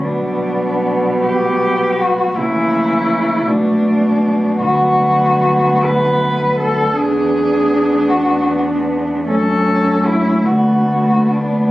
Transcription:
X:1
M:6/8
L:1/8
Q:3/8=52
K:Bm
V:1 name="Cello"
D3 G2 F | E3 D3 | [K:Bdor] F3 B2 A | G3 F z2 |
A2 E F2 D |]
V:2 name="Cello"
B,6 | ^A,3 =A,3 | [K:Bdor] B,6 | D6 |
C3 B,3 |]
V:3 name="Cello" clef=bass
F,6 | E,3 F,3- | [K:Bdor] F,6 | B,6 |
A,6 |]
V:4 name="Cello" clef=bass
B,,6 | C,3 B,,3 | [K:Bdor] D,,6 | E,,6 |
F,,3 D,,3 |]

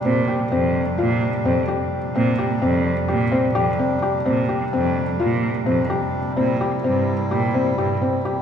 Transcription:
X:1
M:9/8
L:1/8
Q:3/8=85
K:Bblyd
V:1 name="Felt piano"
C G C2 F2 C G2 | C G C2 G C G C G | C G C2 F2 C G2 | C G C2 G C G C G |]
V:2 name="Harmonium"
D8- D- | D8- D- | D8- D | E8- E |]
V:3 name="Harmonium" clef=bass
[C,G,]8- [C,G,]- | [C,G,]8- [C,G,]- | [C,G,]8- [C,G,]- | [C,G,]8- [C,G,] |]
V:4 name="Cello" clef=bass
B,,2 F,,2 B,,2 F,, z2 | B,,2 F,,2 B,,2 F,, z2 | B,,2 F,,2 B,,2 F,, z2 | B,,2 G,,2 B,,2 G,, z2 |]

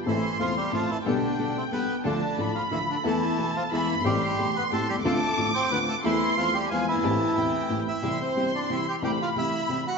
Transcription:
X:1
M:3/4
L:1/16
Q:1/4=180
K:Am
V:1 name="Violin section"
c'8 a4 | g12 | a4 b8 | a8 b4 |
c'12 | d'12 | c'8 ^g4 | a4 g2 g4 z2 |
[K:C] c'12 | b12 |]
V:2 name="Bandoneon"
[E,E]4 [F,F]2 [G,G]2 [F,F]2 [E,E]2 | [D,D]6 [C,C]2 [B,B]3 z | [D,D]6 [F,F]2 [E,E]2 [D,D]2 | [E,E]6 [F,F]2 [E,E]3 z |
[G,G]6 [B,B]2 [A,A]2 [G,G]2 | [A,A]6 [Cc]2 [B,B]2 [A,A]2 | [E,E]4 [F,F]2 [G,G]2 [F,F]2 [E,E]2- | [E,E]8- [E,E]2 [Ee]2- |
[K:C] [Ee]2 [Cc]4 [Dd]2 [Ee]2 [Gg]2 | [Gg]2 [Ff]2 [Ee]6 [^F^f]2 |]
V:3 name="String section"
[CEA]2 z2 [CEA]2 z2 [CEA]2 z2 | [B,GA]2 z2 [B,GA]2 z2 [B,GA]2 z2 | [DFA]2 z2 [DFA]2 z2 [DFA]2 z2 | [B,EA]2 z2 [B,EA]2 z2 [B,E^G]2 z2 |
[A,CG]2 z2 [A,CG]2 z2 [A,CG]2 z2 | [CDF]2 z2 [CDF]2 z2 [CDF]2 z2 | [E,A,CE]2 z2 [E,A,CE]2 z2 [^G,B,E]2 z2 | [A,CG]2 z2 [A,CG]2 z2 [A,CG]2 z2 |
[K:C] [CEG]2 z2 [CEG]2 z2 [CEG]2 z2 | [C,A,CG]2 z2 [C,A,CG]2 z2 [C,A,CG]2 z2 |]
V:4 name="Upright piano" clef=bass
[A,,,A,,E,A,CA]2 z2 [E,,,E,,E,A,CA]2 z2 [A,,,A,,E,A,CA]2 z2 | [B,,,B,,G,B,DA]2 z2 [B,,,B,,G,B,DA]2 z2 [B,,,B,,G,B,DA]2 z2 | [D,,D,F,A,DA]2 z2 [A,,,A,,F,A,DA]2 z2 [D,,D,F,A,DA]2 z2 | [E,,E,A,B,A]2 z2 [B,,,B,,E,A,B,A]2 z2 [E,,E,^G,B,^G]2 z/2 ^F,,,/2 =G,,,/2 ^G,,,/2 |
[A,,,A,,E,A,CG]2 z2 [E,,,E,,E,A,CG]2 z2 [A,,,A,,E,A,CG]2 z/2 B,,,/2 C,,/2 ^C,,/2 | [D,,D,A,CF]2 z2 [A,,,A,,D,A,CF]2 z2 [D,,D,A,CF]2 z2 | [E,,E,A,CA]2 z2 [E,,E,A,CA]2 z2 [E,,E,^G,B,^G]2 z/2 ^F,,,/2 =G,,,/2 ^G,,,/2 | [A,,,A,,E,A,CG]2 z2 [E,,,E,,E,A,CG]2 z2 [A,,,A,,E,A,CG]2 z2 |
[K:C] [C,,C,E,G,CG]2 z2 [G,,,G,,E,G,CG]2 z2 [C,,C,E,G,CG]2 z2 | [C,,C,E,A,CG]2 z2 [C,,C,E,A,CG]2 z2 [C,,C,E,A,CG]2 z2 |]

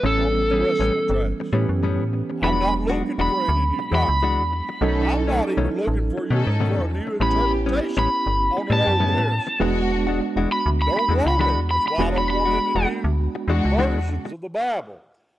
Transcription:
X:1
M:4/4
L:1/16
Q:"Swing 16ths" 1/4=100
K:Emix
V:1 name="Electric slide guitar"
A8 z8 | b2 z3 b4- b b6- | b2 z12 z2 | b2 z3 b4- b a6 |
z6 b z b b z b b z b b | z b b4 z8 z2 |]
V:2 name="String section"
z16 | z16 | [C^DA]4 z6 [CDA]3 z3 | [B,C=G]4 z6 [B,CG]3 z3 |
[G,DF]4 z6 [G,DF]3 z3 | [G,DF]4 z6 [G,DF]3 z3 |]
V:3 name="Reed electric piano"
[E,=G,B,C]8- [E,G,B,C]2 [E,B,C=G]6 | [F,G,B,D]16 | [F,C^DA]16 | [B,CE=G]16 |
[G,B,DF]16 | [G,B,DF]16 |]
V:4 name="Clean electric guitar"
[A,,=G,B,C] z2 [G,B,C] z [A,,G,B,C] z4 [A,,G,B,C] z [A,,G,B,C] z3 | [E,G,DF] z2 [G,DF] z [E,G,DF] z4 [E,G,DF] z [E,G,DF] z3 | [B,,^D,A,C] z2 [D,A,C] z [B,,D,A,C] z4 [B,,D,A,C] z [B,,D,A,C] z3 | [A,,=G,B,C] z2 [G,B,C] z [A,,G,B,C] z4 [A,,G,B,C] z [A,,G,B,C] z3 |
[E,G,DF] z2 [G,DF] z [E,G,DF] z4 [E,G,DF] z [E,G,DF] z3 | [E,G,DF] z2 [G,DF] z [E,G,DF] z4 [E,G,DF] z [E,G,DF] z3 |]
V:5 name="FM bass" clef=bass
A,,,4- A,,, A,,, z =G,,,2 z A,, F,,2 A,,2 z | E,,,4- E,,, E,,, z D,,2 z E,, C,,2 E,,2 z | B,,,4- B,,, B,,, z A,,,2 z B,, G,,2 E,,2 z | A,,,4- A,,, A,,, z =G,,,2 z A,, F,,2 A,,2 z |
E,,,4- E,,, E,,, z D,,2 z E,, C,,2 E,,2 z | E,,,4- E,,, E,,, z D,,2 z E,, C,,2 E,,2 z |]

